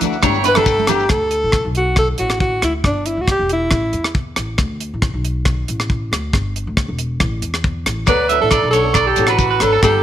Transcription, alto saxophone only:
0.48 0.58 B4 loud
0.57 0.91 A4 loud
0.89 1.10 G4 medium
1.11 1.72 A4 medium
1.77 1.97 F#4 medium
1.99 2.08 A4 medium
2.19 2.39 F#4 medium
2.40 2.61 F#4 medium
2.64 2.74 E4 medium
2.86 3.08 D4 medium
3.06 3.23 E4 medium
3.21 3.30 F#4 medium
3.31 3.50 G4 medium
3.53 4.13 E4 medium
8.09 8.40 B4 medium
8.41 8.70 A4 medium
8.71 9.08 A4 medium
9.06 9.30 G4 medium
9.28 9.64 F#4 medium
9.62 9.83 A4 medium
9.84 10.03 A4 medium

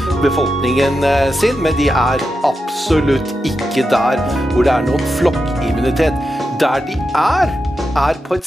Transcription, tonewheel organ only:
0.00 4.25 A#5 medium
0.10 2.86 F#3 medium
0.10 2.86 F4 medium
0.10 2.87 G#4 medium
2.88 4.27 G#3 medium
2.88 4.27 B3 medium
2.88 4.27 F#4 medium
4.29 5.67 C#3 medium
4.29 5.67 F3 medium
4.29 5.67 B3 medium
4.29 5.67 D#4 medium

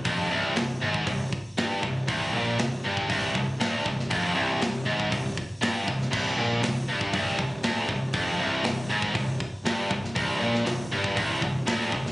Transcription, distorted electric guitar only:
0.05 0.30 F2 loud
0.31 0.55 C2 loud
0.57 0.76 C2 medium
0.82 1.06 G#2 loud
1.07 1.27 C2 medium
1.58 1.82 G2 loud
1.82 2.03 C2 medium
2.08 2.32 C2 loud
2.33 2.58 A#2 loud
2.59 2.79 C2 medium
2.84 3.09 G2 loud
3.10 3.34 C2 loud
3.35 3.55 C2 medium
3.60 3.85 D2 medium
3.86 4.06 C2 medium
4.10 4.34 F2 loud
4.35 4.60 C2 loud
4.62 4.82 C2 medium
4.86 5.11 G#2 loud
5.12 5.32 C2 medium
5.62 5.86 G2 loud
5.87 6.08 C2 medium
6.12 6.37 C2 loud
6.38 6.62 A#2 loud
6.63 6.83 C2 medium
6.89 7.13 G2 loud
7.14 7.37 C2 medium
7.38 7.59 C2 medium
7.64 7.88 D2 medium
7.89 8.09 C2 medium
8.14 8.39 F2 loud
8.39 8.63 C2 loud
8.64 8.85 C2 medium
8.90 9.14 G#2 loud
9.15 9.35 C2 medium
9.66 9.90 G2 loud
9.91 10.11 C2 medium
10.15 10.40 C2 loud
10.40 10.65 A#2 loud
10.66 10.86 C2 medium
10.92 11.16 G2 loud
11.16 11.40 C2 loud
11.42 11.62 C2 medium
11.67 11.92 D2 medium
11.92 12.11 C2 medium

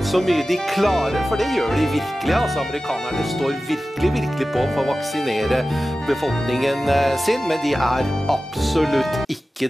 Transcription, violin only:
0.00 1.13 D5 loud
1.11 1.69 G5 loud
1.68 2.28 F5 loud
2.27 4.27 F#5 loud
4.55 5.72 G5 loud
5.70 6.87 A#5 loud
6.86 8.01 A5 loud
7.99 8.56 G5 loud
8.56 9.15 A5 loud
9.13 9.25 G5 loud

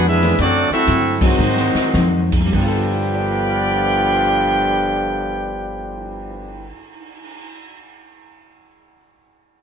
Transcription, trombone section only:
0.06 0.38 G#3 medium
0.06 0.38 B3 medium
0.06 0.38 E4 medium
0.38 0.68 F#3 medium
0.38 0.69 A3 medium
0.38 0.69 D4 medium
0.71 1.18 A3 medium
0.71 1.18 C4 medium
0.71 1.18 E4 medium
1.22 2.33 D#3 medium
1.22 2.33 F#3 medium
1.22 2.33 C4 medium
2.52 6.70 G2 loud
2.52 6.71 D3 loud
2.52 6.71 F3 loud
2.52 6.71 B3 medium

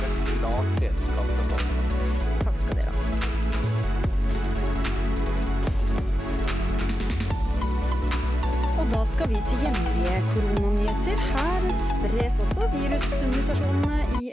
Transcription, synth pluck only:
7.30 7.56 A5 loud
7.61 7.86 B5 loud
7.92 8.08 B5 medium
8.12 8.37 B5 loud
8.43 8.60 A5 medium
8.63 8.88 A5 medium
8.94 9.27 G#5 loud
9.35 9.60 G#5 medium
9.65 9.82 F#5 medium
9.86 10.49 F#5 loud
10.57 10.82 G#5 loud
10.88 11.13 A5 loud
11.18 11.35 A5 medium
11.38 11.64 A5 loud
11.69 11.86 G#5 loud
11.90 12.15 G#5 loud
12.20 12.54 F#5 loud
12.61 12.86 F#5 medium
12.92 13.08 E5 medium
13.12 13.75 C#5 loud
13.84 14.09 A5 loud
14.14 14.21 B5 loud

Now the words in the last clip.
ikke er klart lederskap fra toppen. Takk skal dere ha. Og da skal vi til hjemlige koronanyheter. Her spres også virusmutasjonene i